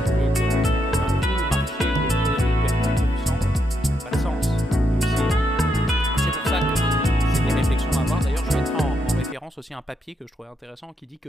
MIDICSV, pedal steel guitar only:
0, 0, Header, 1, 2, 480
1, 0, Start_track
1, 0, Tempo, 582524
1, 44, Time_signature, 4, 2, 24, 8
1, 7682, End_track
2, 0, Start_track
2, 0, Title_t, "Pedal steel guitar"
2, 0, Program_c, 0, 26
2, 296, Note_on_c, 0, 66, 80
2, 529, Note_off_c, 0, 66, 0
2, 532, Note_on_c, 0, 69, 86
2, 1013, Note_on_c, 0, 71, 101
2, 1023, Note_off_c, 0, 69, 0
2, 1245, Note_off_c, 0, 71, 0
2, 1248, Note_on_c, 0, 73, 93
2, 1313, Note_off_c, 0, 73, 0
2, 1488, Note_on_c, 0, 71, 100
2, 1732, Note_on_c, 0, 69, 84
2, 1733, Note_off_c, 0, 71, 0
2, 1975, Note_off_c, 0, 69, 0
2, 1975, Note_on_c, 0, 66, 74
2, 2417, Note_off_c, 0, 66, 0
2, 4142, Note_on_c, 0, 66, 84
2, 4376, Note_on_c, 0, 69, 82
2, 4380, Note_off_c, 0, 66, 0
2, 4697, Note_off_c, 0, 69, 0
2, 4697, Note_on_c, 0, 68, 82
2, 4817, Note_off_c, 0, 68, 0
2, 4855, Note_on_c, 0, 71, 100
2, 5090, Note_off_c, 0, 71, 0
2, 5093, Note_on_c, 0, 73, 97
2, 5327, Note_on_c, 0, 69, 101
2, 5336, Note_off_c, 0, 73, 0
2, 5573, Note_off_c, 0, 69, 0
2, 5576, Note_on_c, 0, 68, 88
2, 5794, Note_off_c, 0, 68, 0
2, 5808, Note_on_c, 0, 66, 79
2, 6253, Note_off_c, 0, 66, 0
2, 7682, End_track
0, 0, End_of_file